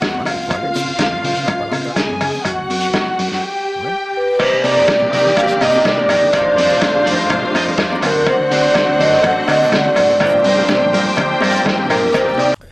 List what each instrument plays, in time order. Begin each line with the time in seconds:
Already playing: string section F#4 F#5
0.01 fingered electric bass E2, kick, snare, closed hi-hat, cowbell, muted conga
0.14 high conga
0.25 fingered electric bass C#2, string section F4 F5, open hi-hat, cowbell, muted conga, low conga
0.40 high conga
0.50 kick, closed hi-hat, cowbell, muted conga
0.64 fingered electric bass C#2
0.75 fingered electric bass C#3, open hi-hat, muted conga, high conga
0.99 fingered electric bass C#2, kick, snare, closed hi-hat, cowbell, muted conga, high conga
1.24 fingered electric bass C#3, open hi-hat, muted conga, low conga
1.37 fingered electric bass C#3
1.48 fingered electric bass C#2, kick, closed hi-hat, cowbell, muted conga, low conga
1.72 fingered electric bass C#3, open hi-hat, cowbell, muted conga, high conga
1.87 high conga
1.96 fingered electric bass C#2, string section G#4 G#5, kick, snare, closed hi-hat, cowbell, muted conga
2.09 high conga
2.21 fingered electric bass C#3, open hi-hat, cowbell, muted conga, low conga
2.35 high conga
2.44 fingered electric bass F#1, string section F#4 F#5, kick, closed hi-hat, cowbell, muted conga
2.58 fingered electric bass F#1
2.69 fingered electric bass F#2, open hi-hat, muted conga, high conga
2.93 fingered electric bass F#1, kick, snare, closed hi-hat, cowbell, high conga
3.19 fingered electric bass F#2, open hi-hat, low conga
3.31 fingered electric bass F#2, snare
3.42 string section G4 G5
4.17 vibraphone B4
4.39 fingered electric bass C2, string section D#3 A#3 C4 D4 G4 D5, clean electric guitar D#4 A#4 D5, vibraphone C5, kick, crash, cowbell
4.53 fingered electric bass C2, muted clean electric guitar stroke
4.64 fingered electric bass C3, clean electric guitar D#4 A#4 D5, vibraphone D5, open hi-hat, muted conga, high conga
4.78 clean electric guitar D#4 A#4 D5
4.88 fingered electric bass C2, kick, snare, closed hi-hat, cowbell, high conga
5.01 fingered electric bass C2, muted clean electric guitar stroke
5.12 fingered electric bass C3, clean electric guitar D#4 A#4 D5, open hi-hat, muted conga, low conga
5.26 muted clean electric guitar stroke, snare
5.37 fingered electric bass G1, vibraphone F5, muted clean electric guitar stroke, kick, closed hi-hat, cowbell, muted conga, low conga
5.51 muted clean electric guitar stroke
5.61 fingered electric bass C3, clean electric guitar D#4 A#4 D#5, vibraphone D#5, open hi-hat, cowbell, muted conga, high conga
5.74 clean electric guitar D#4 A#4 D#5, high conga
5.85 fingered electric bass C3, vibraphone D5, kick, snare, closed hi-hat, cowbell, muted conga
5.98 clean electric guitar D#4 A#4 D5, high conga
6.09 fingered electric bass E1, clean electric guitar D#4 A#4 D5, vibraphone D5, open hi-hat, cowbell, muted conga, low conga
6.22 muted clean electric guitar stroke, high conga
6.32 fingered electric bass F1, string section D#3 G3 A3 D4 F4 C5 F5, clean electric guitar D#4 A4 D5, kick, closed hi-hat, cowbell, muted conga
6.46 fingered electric bass F1, muted clean electric guitar stroke
6.56 fingered electric bass F2, clean electric guitar D#4 A4 D5, open hi-hat, high conga
6.69 clean electric guitar D#4 A4 D5
6.81 fingered electric bass F1, kick, snare, closed hi-hat, cowbell, muted conga, high conga
6.94 fingered electric bass F1, muted clean electric guitar stroke
7.04 fingered electric bass F2, clean electric guitar D#4 A4 D5, open hi-hat, muted conga, low conga
7.19 muted clean electric guitar stroke
7.30 fingered electric bass C2, kick, closed hi-hat, cowbell, muted conga, low conga
7.43 muted clean electric guitar stroke
7.54 fingered electric bass F2, clean electric guitar D#4 A4 D#5, open hi-hat, cowbell, muted conga, high conga
7.67 muted clean electric guitar stroke, high conga
7.78 fingered electric bass F2, muted clean electric guitar stroke, kick, snare, closed hi-hat, cowbell, muted conga
7.90 clean electric guitar D#4 A4 D5, high conga
8.01 fingered electric bass D2, string section D3 F#3 A3 C4 D4 F#4 C5 F#5, clean electric guitar D4 F#4 C5, open hi-hat, cowbell, low conga
8.06 vibraphone A#4
8.14 muted clean electric guitar stroke, high conga
8.26 clean electric guitar D4 F#4 C5, vibraphone C5, kick, closed hi-hat, cowbell, muted conga
8.39 fingered electric bass D2, muted clean electric guitar stroke
8.50 fingered electric bass D3, clean electric guitar D4 F#4 C5, vibraphone D5, open hi-hat, high conga
8.63 clean electric guitar D4 F#4 C5
8.74 fingered electric bass D2, muted clean electric guitar stroke, kick, snare, closed hi-hat, cowbell, muted conga, high conga
8.88 fingered electric bass D2, muted clean electric guitar stroke
8.99 fingered electric bass D3, clean electric guitar D4 F#4 C5, vibraphone D#5, open hi-hat, muted conga, low conga
9.13 muted clean electric guitar stroke, snare
9.23 fingered electric bass A1, vibraphone F#5, kick, closed hi-hat, cowbell, muted conga, low conga
9.37 muted clean electric guitar stroke
9.47 fingered electric bass D3, clean electric guitar D4 F#4 D5, vibraphone D#5, open hi-hat, cowbell, muted conga, high conga
9.61 clean electric guitar D4 F#4 D5, high conga
9.72 fingered electric bass D3, vibraphone D5, muted clean electric guitar stroke, kick, snare, closed hi-hat, cowbell, muted conga
9.85 muted clean electric guitar stroke, high conga
9.96 fingered electric bass F#1, vibraphone D5, open hi-hat, cowbell, low conga
10.09 muted clean electric guitar stroke, high conga
10.20 fingered electric bass G1, string section F3 A#3 C4 D4 G4 C5 G5, clean electric guitar F4 A#4 C5, kick, closed hi-hat, cowbell
10.34 fingered electric bass G1, muted clean electric guitar stroke
10.44 fingered electric bass G2, clean electric guitar F4 A#4 C5, open hi-hat, muted conga, high conga
10.57 clean electric guitar F4 A#4 C5
10.68 fingered electric bass G1, kick, snare, closed hi-hat, cowbell, muted conga, high conga
10.81 fingered electric bass G1, muted clean electric guitar stroke
10.93 fingered electric bass G2, clean electric guitar F4 A#4 C5, open hi-hat, muted conga, low conga
11.06 muted clean electric guitar stroke
11.17 fingered electric bass D2, muted clean electric guitar stroke, kick, closed hi-hat, cowbell, low conga
11.30 muted clean electric guitar stroke
11.41 fingered electric bass G2, clean electric guitar F4 A#4 D5, open hi-hat, cowbell, muted conga, high conga
11.54 clean electric guitar F4 A#4 D5, high conga
11.65 fingered electric bass G2, kick, snare, closed hi-hat, cowbell, muted conga
11.78 muted clean electric guitar stroke, high conga
11.89 fingered electric bass B1, clean electric guitar F4 A#4 C5, vibraphone A#4, open hi-hat, cowbell, muted conga, low conga
12.03 muted clean electric guitar stroke, high conga
12.13 fingered electric bass C2, string section D#3 D#4 D5 G5, clean electric guitar D#4 A#4 D5, vibraphone C5, kick, closed hi-hat, cowbell, muted conga
12.27 fingered electric bass C2, muted clean electric guitar stroke
12.38 fingered electric bass C3, clean electric guitar D#4 A#4 D5, vibraphone D5, open hi-hat, high conga
12.51 clean electric guitar D5